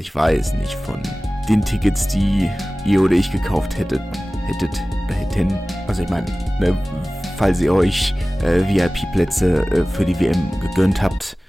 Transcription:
0.27 0.46 F#1 loud
0.27 3.34 F#3 medium
0.27 9.39 A#3 medium
0.27 9.39 C#4 medium
0.27 0.42 F#5 medium
0.27 kick loud
0.27 closed hi-hat medium
0.46 1.21 F#1 loud
0.46 0.61 D#5 loud
0.46 kick loud
0.46 closed hi-hat medium
0.66 0.80 C#5 medium
0.66 closed hi-hat medium
0.85 1.00 F5 medium
0.85 closed hi-hat medium
1.04 1.19 F#5 medium
1.04 snare loud
1.04 closed hi-hat medium
1.24 1.61 F#1 loud
1.24 1.60 G#5 medium
1.24 kick medium
1.24 closed hi-hat medium
1.43 closed hi-hat medium
1.62 1.81 F#1 loud
1.62 1.77 F#5 medium
1.62 kick medium
1.62 closed hi-hat medium
1.82 2.01 F#1 loud
1.82 1.96 F#5 medium
1.82 kick loud
1.82 closed hi-hat medium
2.01 2.20 F#1 loud
2.01 2.16 D#5 medium
2.01 kick loud
2.01 open hi-hat medium
2.20 3.14 F#1 loud
2.20 2.35 C#5 medium
2.20 kick loud
2.20 closed hi-hat medium
2.40 2.55 F5 medium
2.40 closed hi-hat medium
2.59 2.74 F#5 medium
2.59 snare loud
2.59 closed hi-hat medium
2.79 3.15 G#5 medium
2.79 closed hi-hat medium
2.98 closed hi-hat medium
3.08 cross-stick loud
3.17 3.36 F#1 loud
3.17 3.32 F#5 medium
3.17 kick medium
3.17 closed hi-hat medium
3.37 3.55 A#1 loud
3.37 6.43 F3 medium
3.37 3.52 A#5 medium
3.37 kick loud
3.37 closed hi-hat medium
3.56 4.30 A#1 loud
3.56 3.71 D#5 medium
3.56 kick loud
3.56 closed hi-hat medium
3.75 3.90 C#5 medium
3.75 closed hi-hat medium
3.95 4.10 F5 medium
3.95 closed hi-hat medium
4.14 4.29 G#5 medium
4.14 snare loud
4.14 closed hi-hat medium
4.34 4.65 A#1 loud
4.34 4.70 A#5 medium
4.34 kick medium
4.34 closed hi-hat medium
4.53 closed hi-hat medium
4.63 4.72 C#2 loud
4.72 4.91 A#1 loud
4.72 4.87 G#5 medium
4.72 kick medium
4.72 closed hi-hat medium
4.92 5.10 A#1 loud
4.92 5.06 A#5 medium
4.92 kick loud
4.92 closed hi-hat medium
5.11 5.30 A#1 loud
5.11 5.26 D#5 medium
5.11 kick loud
5.11 open hi-hat medium
5.30 5.86 A#1 loud
5.30 5.45 C#5 medium
5.30 kick medium
5.30 closed hi-hat medium
5.50 5.64 D#5 medium
5.50 closed hi-hat medium
5.69 5.84 F5 medium
5.69 snare loud
5.69 closed hi-hat medium
5.88 6.26 A#1 loud
5.88 6.25 F#5 medium
5.88 kick medium
5.88 closed hi-hat medium
6.08 closed hi-hat medium
6.18 cross-stick loud
6.27 6.46 A#1 loud
6.27 6.42 F5 medium
6.27 kick medium
6.27 snare medium
6.27 closed hi-hat medium
6.34 closed hi-hat medium
6.40 closed hi-hat medium
6.46 6.65 F#1 loud
6.46 9.39 F#3 medium
6.46 6.61 F#5 medium
6.46 kick loud
6.46 closed hi-hat medium
6.66 7.40 F#1 loud
6.66 6.80 D#5 loud
6.66 kick loud
6.66 closed hi-hat medium
6.85 7.00 C#5 medium
6.85 closed hi-hat medium
7.04 7.19 F5 medium
7.04 closed hi-hat medium
7.24 7.39 F#5 medium
7.24 snare loud
7.24 closed hi-hat medium
7.43 7.80 F#1 loud
7.43 7.80 G#5 medium
7.43 kick medium
7.43 closed hi-hat medium
7.63 closed hi-hat medium
7.82 8.01 F#1 loud
7.82 7.97 F#5 medium
7.82 kick medium
7.82 closed hi-hat medium
8.01 8.20 F#1 loud
8.01 8.16 F#5 medium
8.01 kick loud
8.01 closed hi-hat medium
8.21 8.39 F#1 loud
8.21 8.35 D#5 medium
8.21 kick loud
8.21 open hi-hat medium
8.40 9.33 F#1 loud
8.40 8.55 C#5 medium
8.40 kick medium
8.40 closed hi-hat medium
8.59 8.74 F5 medium
8.59 closed hi-hat medium
8.79 8.93 F#5 medium
8.79 snare loud
8.79 closed hi-hat medium
8.98 9.34 G#5 medium
8.98 closed hi-hat medium
9.17 closed hi-hat loud
9.28 cross-stick loud
9.37 9.55 F#1 loud
9.37 9.51 F#5 medium
9.37 kick medium
9.37 closed hi-hat medium
9.56 9.75 A#1 loud
9.56 11.19 F3 medium
9.56 11.19 A#3 medium
9.56 11.19 C#4 medium
9.56 9.71 A#5 medium
9.56 kick loud
9.56 closed hi-hat medium
9.75 10.50 A#1 loud
9.75 9.90 D#5 medium
9.75 kick loud
9.75 closed hi-hat medium
9.95 10.10 C#5 medium
9.95 closed hi-hat medium
10.14 10.29 F5 medium
10.14 closed hi-hat medium
10.33 10.48 G#5 medium
10.33 snare loud
10.33 closed hi-hat medium
10.53 10.84 A#1 loud
10.53 10.89 A#5 medium
10.53 kick medium
10.53 closed hi-hat medium
10.72 closed hi-hat medium
10.82 10.91 C#2 loud
10.91 11.10 A#1 loud
10.91 11.06 G#5 medium
10.91 kick medium
10.91 closed hi-hat medium
11.11 11.19 A#1 loud
11.11 11.19 A#5 medium
11.11 kick loud
11.11 closed hi-hat medium

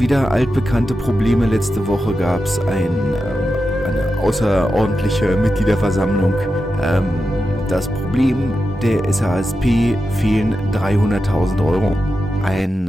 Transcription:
0.00 12.60 G1 medium
0.00 12.60 G2 medium
0.00 12.60 D4 medium
0.00 0.09 G4 medium
0.00 12.60 D5 medium
0.08 0.55 F#4 medium
0.55 0.67 F#4 medium
0.67 2.14 G4 medium
2.12 3.21 B4 medium
3.19 4.25 C5 loud
4.26 7.90 B4 loud

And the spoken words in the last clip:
wieder altbekannte Probleme. Letzte Woche gab es ein ähm, eine außerordentliche Mitgliederversammlung. Ähm, das Problem der SASP fehlen 300.000 Euro. Ein